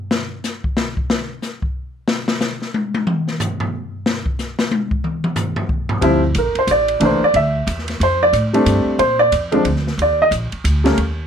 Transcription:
0.11 snare loud
0.44 snare soft
0.44 hi-hat pedal medium
0.64 kick medium
0.77 snare loud
0.97 kick medium
1.10 snare loud
1.42 snare soft
1.42 hi-hat pedal medium
1.62 kick medium
2.08 snare loud
2.28 snare loud
2.41 snare medium
2.41 hi-hat pedal medium
2.62 snare soft
2.74 high tom loud
2.94 high tom loud
3.07 mid tom loud
3.28 snare soft
3.40 floor tom medium
3.40 hi-hat pedal medium
3.60 floor tom loud
4.06 snare loud
4.26 kick medium
4.39 snare soft
4.39 hi-hat pedal medium
4.59 snare loud
4.71 high tom loud
4.91 kick medium
5.04 mid tom medium
5.24 mid tom loud
5.36 floor tom loud
5.36 hi-hat pedal medium
5.56 floor tom medium
5.69 kick medium
5.89 floor tom loud
6.01 6.34 D2 medium
6.01 6.20 F3 medium
6.01 6.20 G3 medium
6.01 6.21 C4 medium
6.01 6.21 E4 medium
6.01 ride medium
6.35 6.54 A#1 medium
6.35 6.57 A#4 medium
6.35 kick soft
6.35 hi-hat pedal medium
6.35 ride medium
6.55 6.69 C5 medium
6.55 muted upright bass stroke soft
6.55 ride soft
6.67 7.00 A1 medium
6.67 7.19 D5 medium
6.67 kick soft
6.67 hi-hat pedal medium
6.67 ride medium
6.88 ride soft
7.00 7.20 C2 medium
7.00 7.19 E3 medium
7.00 7.19 A3 medium
7.00 7.20 A#3 soft
7.00 7.20 D4 medium
7.00 kick soft
7.00 ride medium
7.05 7.23 C5 medium
7.21 7.35 D5 medium
7.21 muted upright bass stroke soft
7.34 7.66 D2 medium
7.34 7.85 E5 medium
7.34 kick soft
7.34 ride medium
7.67 7.99 E2 medium
7.67 kick soft
7.67 hi-hat pedal medium
7.67 ride medium
7.79 snare soft
7.88 snare soft
7.88 ride soft
8.00 8.32 F2 medium
8.00 8.21 C5 medium
8.00 kick soft
8.00 ride medium
8.23 8.34 D5 medium
8.33 8.65 A2 medium
8.33 kick soft
8.33 hi-hat pedal medium
8.33 ride medium
8.53 8.97 G3 medium
8.53 8.97 A3 medium
8.53 8.97 C4 medium
8.53 8.98 D4 medium
8.53 ride soft
8.66 8.85 G2 medium
8.66 hi-hat pedal medium
8.66 ride medium
8.85 muted upright bass stroke soft
8.99 9.31 A#2 medium
8.99 9.19 C5 medium
8.99 kick soft
8.99 ride medium
9.19 9.32 D5 medium
9.32 9.64 F2 medium
9.32 kick soft
9.32 hi-hat pedal medium
9.32 ride medium
9.52 9.64 F3 medium
9.52 9.64 G#3 medium
9.52 9.64 C4 medium
9.52 9.64 D4 medium
9.52 ride soft
9.65 9.97 D2 medium
9.65 kick soft
9.65 ride medium
9.76 snare soft
9.87 snare soft
9.98 10.30 D#2 medium
9.98 kick soft
9.98 ride medium
10.02 10.20 D5 medium
10.22 10.28 D#5 medium
10.31 10.50 A#1 medium
10.31 kick soft
10.31 hi-hat pedal medium
10.31 ride medium
10.52 muted upright bass stroke soft
10.52 ride soft
10.64 10.96 D2 medium
10.64 kick soft
10.64 hi-hat pedal medium
10.64 ride medium
10.84 10.96 G3 medium
10.84 10.96 A3 medium
10.84 10.96 A#3 medium
10.84 10.97 C#4 medium
10.84 snare medium
10.84 ride soft
10.98 11.27 D#2 medium
10.98 kick soft
10.98 ride medium

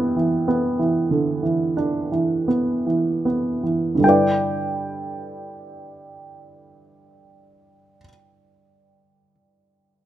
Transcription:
0.00 3.93 G2 soft
0.00 0.16 E3 soft
0.00 0.46 B3 soft
0.00 1.74 D4 soft
0.00 2.47 B4 soft
0.00 2.47 E5 soft
0.00 2.46 G5 medium
0.16 0.78 E3 soft
0.48 2.46 B3 soft
0.79 1.41 E3 soft
1.11 3.96 D3 soft
1.43 2.10 E3 soft
1.77 3.99 D4 soft
2.12 2.85 E3 soft
2.48 3.24 B3 soft
2.86 3.62 E3 soft
3.25 4.01 B3 soft
3.63 4.02 E3 soft
3.95 7.96 G2 soft
3.95 7.99 D3 soft
4.00 8.01 G3 soft
4.00 8.05 E4 soft
4.00 8.05 G5 soft
4.07 8.08 B4 soft
4.07 8.10 D5 soft

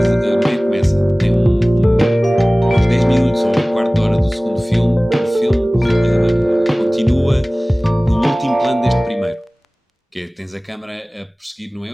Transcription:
0.00 0.18 A#1 loud
0.00 2.69 A#3 medium
0.00 2.71 F4 medium
0.00 2.73 G4 medium
0.00 1.96 C5 medium
0.00 1.98 D5 medium
0.05 closed hi-hat medium
0.42 snare loud
0.42 closed hi-hat medium
0.83 1.14 G1 medium
0.83 kick medium
0.83 closed hi-hat medium
1.20 1.53 A#1 loud
1.20 closed hi-hat medium
1.46 1.83 F4 medium
1.46 kick medium
1.61 2.01 A#1 medium
1.61 closed hi-hat medium
1.84 1.98 A4 medium
1.84 kick medium
1.99 2.31 A#2 loud
1.99 2.23 A#4 medium
1.99 2.23 A#4 soft
1.99 2.22 D5 medium
1.99 snare loud
1.99 closed hi-hat medium
2.23 2.73 G4 medium
2.23 2.38 D5 soft
2.23 2.37 F5 medium
2.38 2.70 A#1 medium
2.38 2.62 G5 medium
2.38 closed hi-hat medium
2.62 3.00 G5 soft
2.62 2.99 A#5 medium
2.71 5.80 A#3 medium
2.71 5.83 F4 medium
2.77 3.29 A#1 loud
2.77 5.85 A4 medium
2.77 kick loud
2.77 closed hi-hat medium
2.81 5.87 C5 medium
2.81 5.88 D5 medium
3.17 closed hi-hat medium
3.54 snare loud
3.54 closed hi-hat medium
3.94 4.26 A1 medium
3.94 closed hi-hat medium
4.18 kick medium
4.32 closed hi-hat medium
4.58 muted fingered electric bass stroke soft
4.72 5.03 A#1 medium
4.72 closed hi-hat medium
4.97 5.10 C5 medium
5.10 5.34 A#4 medium
5.10 snare loud
5.10 closed hi-hat medium
5.35 5.48 A4 medium
5.49 5.73 G4 medium
5.49 kick medium
5.49 closed hi-hat medium
5.74 5.86 B1 medium
5.74 6.87 F4 medium
5.82 8.93 A#3 medium
5.82 8.94 F4 medium
5.88 6.41 A#1 medium
5.88 7.79 A4 medium
5.88 7.81 C5 medium
5.88 closed hi-hat medium
5.95 7.83 D5 medium
6.29 closed hi-hat medium
6.66 snare loud
6.66 closed hi-hat medium
7.07 7.38 F1 medium
7.07 kick medium
7.07 closed hi-hat medium
7.30 kick medium
7.44 closed hi-hat medium
7.70 kick medium
7.84 8.16 A1 medium
7.84 8.06 A#5 soft
7.84 8.07 D6 medium
7.84 closed hi-hat medium
8.07 8.21 A#5 medium
8.07 kick medium
8.22 8.46 F5 medium
8.22 8.46 A5 medium
8.22 snare loud
8.22 closed hi-hat medium
8.48 8.60 D5 medium
8.48 8.60 F5 medium
8.61 8.85 D5 medium
8.61 8.85 F5 medium
8.61 closed hi-hat medium
8.86 8.98 B1 medium
8.86 9.23 A#4 soft
8.86 9.23 D5 soft

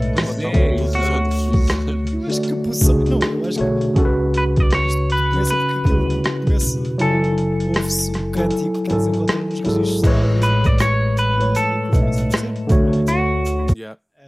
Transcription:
0.00 0.10 B1 medium
0.00 0.56 A2 medium
0.00 0.54 A3 medium
0.00 0.95 A4 medium
0.00 0.57 B4 medium
0.00 0.56 C#5 medium
0.00 0.56 D#5 medium
0.00 0.59 E5 medium
0.00 closed hi-hat soft
0.17 cross-stick loud
0.17 closed hi-hat medium
0.40 closed hi-hat soft
0.52 2.17 D2 medium
0.52 1.94 D3 medium
0.52 1.95 A3 medium
0.52 1.96 F#4 medium
0.52 kick loud
0.52 closed hi-hat medium
0.57 1.96 C#5 medium
0.78 closed hi-hat soft
0.93 3.56 F#4 medium
0.93 closed hi-hat medium
1.31 closed hi-hat medium
1.53 kick medium
1.53 closed hi-hat soft
1.68 cross-stick loud
1.68 closed hi-hat medium
2.07 closed hi-hat medium
2.28 2.77 D3 medium
2.28 2.78 A3 medium
2.28 2.79 F#4 medium
2.28 closed hi-hat medium
2.32 2.79 D5 medium
2.43 closed hi-hat medium
2.81 3.14 C#2 medium
2.81 3.53 A3 medium
2.81 3.52 D4 medium
2.81 3.54 F#4 medium
2.81 kick medium
2.81 closed hi-hat soft
2.86 3.55 G#4 medium
3.06 closed hi-hat soft
3.21 cross-stick loud
3.21 closed hi-hat medium
3.44 closed hi-hat soft
3.56 3.91 B1 medium
3.56 3.92 D3 medium
3.56 3.93 A3 medium
3.56 3.94 F#4 medium
3.56 closed hi-hat medium
3.61 3.95 C#5 loud
3.81 closed hi-hat soft
3.94 5.44 C#2 medium
3.94 5.17 C#3 loud
3.94 5.18 C#4 loud
3.94 5.19 F#4 loud
3.94 kick loud
3.94 closed hi-hat medium
3.99 4.05 A4 loud
4.05 5.23 B4 loud
4.34 4.43 B4 medium
4.34 closed hi-hat medium
4.56 4.74 D5 loud
4.56 kick medium
4.56 closed hi-hat soft
4.71 cross-stick medium
4.71 closed hi-hat medium
4.75 5.12 C#5 loud
5.10 5.49 B4 medium
5.10 closed hi-hat medium
5.32 5.81 C#3 medium
5.32 5.82 C#4 medium
5.32 5.83 F#4 medium
5.32 closed hi-hat medium
5.37 5.84 B4 medium
5.47 7.06 B4 medium
5.47 closed hi-hat medium
5.85 6.18 D2 medium
5.85 6.91 C#3 medium
5.85 6.92 C#4 medium
5.85 5.95 E4 soft
5.85 kick medium
5.85 closed hi-hat medium
5.89 6.93 B4 medium
5.95 6.96 F#4 medium
6.10 closed hi-hat soft
6.24 cross-stick loud
6.24 closed hi-hat medium
6.47 kick medium
6.47 closed hi-hat soft
6.61 7.01 E1 medium
6.61 closed hi-hat medium
6.85 closed hi-hat soft
6.98 8.48 F#1 medium
6.98 8.21 F#3 loud
6.98 8.22 E4 medium
6.98 9.63 A4 medium
6.98 8.23 G#5 medium
6.98 closed hi-hat medium
7.02 8.23 A4 loud
7.24 closed hi-hat soft
7.38 closed hi-hat medium
7.60 closed hi-hat soft
7.74 cross-stick loud
7.74 closed hi-hat medium
7.99 closed hi-hat soft
8.14 cross-stick soft
8.14 closed hi-hat medium
8.35 8.85 F#3 medium
8.35 8.85 E4 medium
8.35 8.86 G#5 medium
8.35 closed hi-hat medium
8.39 8.87 A4 medium
8.51 closed hi-hat medium
8.74 closed hi-hat soft
8.87 9.23 G#1 medium
8.87 9.59 F#3 medium
8.87 9.60 E4 medium
8.87 9.61 G#5 medium
8.87 closed hi-hat medium
8.92 9.61 A4 medium
9.14 closed hi-hat soft
9.28 cross-stick loud
9.28 closed hi-hat medium
9.51 closed hi-hat soft
9.64 9.98 G#1 medium
9.64 10.00 F#3 medium
9.64 10.01 E4 medium
9.64 10.02 G#4 medium
9.64 closed hi-hat medium
9.68 10.02 A4 medium
9.89 closed hi-hat soft
10.02 11.52 A1 medium
10.02 11.25 A2 loud
10.02 11.26 G#3 loud
10.02 11.27 B4 loud
10.02 kick loud
10.02 closed hi-hat medium
10.02 crash medium
10.02 shaker medium
10.07 11.27 C#5 loud
10.42 10.66 B4 medium
10.42 closed hi-hat medium
10.42 shaker medium
10.64 10.81 D5 loud
10.64 kick medium
10.64 closed hi-hat soft
10.64 shaker soft
10.78 11.18 C#5 loud
10.78 cross-stick medium
10.78 closed hi-hat medium
10.78 shaker medium
11.17 11.57 B4 medium
11.17 closed hi-hat medium
11.17 shaker soft
11.37 11.88 A2 medium
11.37 11.88 A3 medium
11.37 11.89 B4 medium
11.37 closed hi-hat soft
11.42 11.90 C#5 medium
11.55 13.04 A4 medium
11.55 closed hi-hat medium
11.55 shaker medium
11.91 12.26 B1 medium
11.91 12.68 A2 medium
11.91 12.68 A3 medium
11.91 12.70 B4 medium
11.91 kick medium
11.91 closed hi-hat medium
11.91 shaker soft
11.96 12.03 D#5 medium
12.02 12.74 E5 medium
12.16 closed hi-hat soft
12.16 shaker soft
12.31 cross-stick loud
12.31 closed hi-hat medium
12.31 shaker medium
12.56 closed hi-hat soft
12.67 13.74 D2 medium
12.67 13.74 D3 medium
12.67 13.74 A3 medium
12.67 13.74 F#4 medium
12.67 kick loud
12.67 closed hi-hat medium
12.67 shaker soft
12.72 13.74 C#5 loud
12.93 closed hi-hat soft
13.07 13.74 F#4 medium
13.07 closed hi-hat medium
13.07 shaker medium
13.46 closed hi-hat medium
13.46 shaker medium
13.68 kick medium
13.68 closed hi-hat medium
13.68 shaker soft

